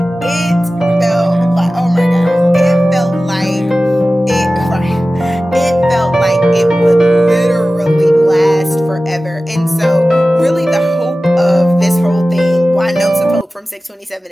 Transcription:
0.00 0.85 A#2 medium
0.00 0.48 F3 soft
0.00 0.86 A#3 soft
0.00 0.21 F5 medium
0.00 0.85 G5 medium
0.21 1.97 D4 soft
0.21 1.88 F5 medium
0.50 0.85 F3 soft
0.80 2.60 B2 medium
0.80 2.54 D5 medium
1.10 1.66 F3 soft
1.39 2.60 B3 soft
1.68 2.25 F3 soft
1.97 3.18 D4 soft
1.97 2.33 B4 medium
2.26 2.60 F3 medium
2.26 3.70 C5 medium
2.54 4.35 C3 medium
2.54 4.39 D5 medium
2.83 3.40 G3 soft
3.12 5.83 D#4 medium
3.42 3.99 G3 soft
3.70 6.06 G4 soft
3.70 5.52 C5 medium
4.01 4.35 G3 medium
4.29 6.17 F2 medium
4.29 6.48 A4 medium
4.59 5.19 C3 soft
4.90 6.19 A3 medium
5.20 5.82 C3 soft
5.20 5.51 F5 medium
5.51 8.51 C4 soft
5.51 7.27 C5 medium
5.51 7.18 F5 medium
5.83 6.17 C3 soft
5.83 7.23 A#5 medium
6.12 7.91 A#2 medium
6.12 6.99 D5 medium
6.42 7.91 F3 soft
6.42 6.50 A#4 medium
6.70 7.92 D4 medium
6.70 7.86 A#4 medium
7.00 9.52 F4 soft
7.00 8.84 D5 loud
7.27 9.25 C5 medium
7.86 9.60 D#3 medium
7.86 9.98 A#4 medium
8.14 8.70 A#3 medium
8.42 10.77 G4 medium
8.70 9.83 A#3 medium
9.55 11.29 E3 medium
9.83 11.87 A#3 medium
9.83 11.23 C5 medium
10.10 11.52 C4 medium
10.10 11.83 E5 medium
10.39 11.30 E4 medium
10.66 12.51 D5 medium
11.24 13.01 F3 medium
11.24 12.38 C5 medium
11.53 12.09 C4 soft
11.81 13.41 A4 soft
12.09 13.41 C4 soft
12.38 13.41 C5 medium
12.95 13.41 A#2 medium
12.95 13.41 G3 medium
12.95 13.41 A#3 medium
12.95 13.41 D5 medium
13.25 13.41 D4 soft

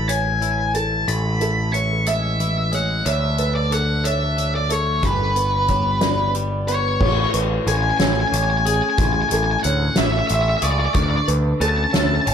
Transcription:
0.00 1.04 A1 soft
0.00 0.75 A2 medium
0.00 0.40 E3 soft
0.08 0.75 C#5 medium
0.08 0.75 G#5 medium
0.08 closed hi-hat medium
0.42 1.40 E3 soft
0.42 closed hi-hat soft
0.74 1.39 A4 medium
0.74 1.09 A5 medium
0.74 closed hi-hat soft
1.08 3.02 A1 medium
1.08 2.73 A2 medium
1.08 1.73 B5 medium
1.08 closed hi-hat medium
1.41 1.72 E3 soft
1.41 1.74 A4 medium
1.41 closed hi-hat soft
1.73 2.39 E3 soft
1.73 2.07 C#5 medium
1.73 2.07 C#6 medium
1.73 closed hi-hat soft
2.06 2.71 G#3 soft
2.06 2.75 E5 medium
2.06 2.73 E5 medium
2.06 closed hi-hat medium
2.40 3.05 E3 medium
2.40 closed hi-hat soft
2.72 3.05 G#3 medium
2.72 3.05 C#5 medium
2.72 3.08 F#5 medium
2.72 closed hi-hat soft
3.05 5.00 D2 medium
3.05 3.69 D3 medium
3.05 3.39 C#5 medium
3.05 3.55 E5 medium
3.05 closed hi-hat medium
3.38 4.03 A3 soft
3.38 3.72 B4 medium
3.38 closed hi-hat soft
3.55 3.72 D5 medium
3.71 4.35 D3 soft
3.71 4.05 A4 soft
3.71 4.06 F#5 medium
3.71 closed hi-hat soft
4.04 4.68 A3 medium
4.04 4.71 C#5 medium
4.04 4.55 E5 medium
4.04 closed hi-hat medium
4.37 5.02 D3 medium
4.37 closed hi-hat medium
4.55 4.72 D5 medium
4.69 5.03 A3 medium
4.69 5.36 A4 medium
4.69 5.05 C#5 medium
4.69 closed hi-hat medium
5.03 6.97 G1 medium
5.03 5.68 G3 medium
5.03 6.32 B4 medium
5.03 kick medium
5.03 closed hi-hat medium
5.36 6.01 B3 medium
5.36 5.69 B4 medium
5.36 closed hi-hat medium
5.68 6.34 G3 soft
5.68 6.02 C#5 soft
5.68 kick medium
5.68 closed hi-hat soft
6.01 6.67 B3 medium
6.01 6.67 D5 medium
6.01 snare medium
6.01 closed hi-hat medium
6.35 7.01 G3 medium
6.35 closed hi-hat soft
6.68 7.01 B3 medium
6.68 7.01 B4 medium
6.68 7.30 C#5 medium
6.68 closed hi-hat medium
7.01 7.25 A1 medium
7.01 8.65 A2 medium
7.01 7.34 C#5 medium
7.01 kick loud
7.01 crash medium
7.33 7.58 A1 medium
7.33 7.67 B4 medium
7.33 closed hi-hat medium
7.67 7.91 A1 medium
7.67 8.32 C#4 medium
7.67 8.00 A4 medium
7.67 7.75 G#5 loud
7.67 closed hi-hat medium
7.75 7.82 G#5 medium
7.82 7.89 G#5 medium
7.91 7.97 G#5 medium
7.98 8.24 A1 medium
7.98 9.96 A3 medium
7.98 8.65 C#5 medium
7.98 8.05 G#5 medium
7.98 snare loud
7.98 closed hi-hat medium
8.05 8.13 G#5 medium
8.13 8.20 G#5 medium
8.20 8.27 G#5 medium
8.28 8.35 G#5 medium
8.32 8.80 A1 medium
8.32 10.98 C#4 medium
8.32 8.43 G#5 medium
8.32 closed hi-hat medium
8.44 8.50 G#5 medium
8.50 8.57 G#5 medium
8.57 8.65 G#5 medium
8.65 10.30 G#4 medium
8.65 9.31 G#4 medium
8.65 8.74 G#5 medium
8.65 closed hi-hat medium
8.74 8.82 G#5 medium
8.82 8.89 G#5 medium
8.90 8.98 G#5 medium
8.98 9.22 A1 medium
8.98 10.63 A2 medium
8.98 9.05 G#5 medium
8.98 kick loud
8.98 closed hi-hat medium
9.05 9.12 G#5 medium
9.13 9.21 G#5 medium
9.22 9.29 G#5 medium
9.29 9.56 A1 medium
9.29 9.65 A4 medium
9.29 9.36 G#5 medium
9.29 closed hi-hat medium
9.36 9.44 G#5 medium
9.44 9.51 G#5 medium
9.51 9.59 G#5 medium
9.60 9.97 F#5 medium
9.60 9.63 G#5 medium
9.64 9.89 D2 medium
9.64 9.97 C#5 medium
9.64 closed hi-hat medium
9.96 10.21 A1 medium
9.96 10.95 A3 medium
9.96 10.04 E5 medium
9.96 10.63 E5 medium
9.96 snare loud
9.96 closed hi-hat medium
10.05 10.12 E5 medium
10.12 10.18 E5 medium
10.19 10.26 E5 medium
10.27 10.54 A1 medium
10.27 10.34 E5 medium
10.27 closed hi-hat medium
10.34 10.42 E5 medium
10.42 10.49 E5 medium
10.49 10.57 E5 medium
10.58 10.63 E5 medium
10.58 closed hi-hat medium
10.62 10.86 C#2 medium
10.62 10.95 G#4 medium
10.62 10.71 D5 medium
10.62 10.93 C#6 medium
10.71 10.79 D5 medium
10.80 10.85 D5 medium
10.86 10.93 D5 medium
10.94 11.19 D2 medium
10.94 12.33 D3 medium
10.94 11.02 D5 medium
10.94 11.28 C#6 medium
10.94 kick loud
10.94 closed hi-hat medium
11.03 11.09 D5 medium
11.10 11.17 D5 medium
11.17 11.25 D5 soft
11.27 11.52 D2 medium
11.27 11.61 B4 medium
11.27 closed hi-hat medium
11.60 11.85 D2 medium
11.60 12.25 C#4 medium
11.60 11.94 A4 medium
11.60 11.69 A5 medium
11.60 closed hi-hat medium
11.69 11.77 A5 medium
11.77 11.83 A5 medium
11.84 11.91 A5 medium
11.91 12.18 D2 medium
11.91 12.33 A3 medium
11.91 12.33 C#5 medium
11.91 11.99 A5 medium
11.91 snare loud
11.91 closed hi-hat medium
12.00 12.06 A5 medium
12.07 12.14 A5 medium
12.15 12.21 A5 medium
12.21 12.28 A5 medium
12.26 12.33 G#1 medium
12.26 12.33 C#4 medium
12.26 12.33 A5 medium
12.26 closed hi-hat medium

